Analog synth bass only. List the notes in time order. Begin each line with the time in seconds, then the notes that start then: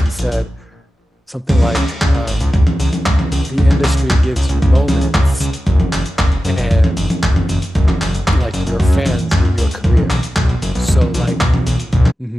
0.19 A#1
0.32 A#1
1.49 C#2
1.75 C#2
2.01 C#2
2.28 G#1
2.41 C#2
2.54 C#2
2.80 C#2
3.06 C#2
3.32 C#2
3.58 C#2
3.84 C#2
4.10 C#2
4.36 C#2
4.49 C#2
4.62 C#2
4.88 C#2
5.14 C#2
5.41 C#2
5.67 F#1
5.93 F#1
6.19 F#1
6.45 F#2
6.58 F#1
6.71 F#1
6.97 F#1
7.23 F#1
7.49 F#1
7.75 F#1
8.01 F#1
8.28 F#1
8.54 F#1
8.67 F#1
8.80 F#2
9.06 F#1
9.32 F#2
9.58 C#2
9.84 B1
10.10 B1
10.36 B1
10.62 F#1
10.75 B1
10.88 B1
11.15 B1
11.41 B1
11.67 B1
11.93 B1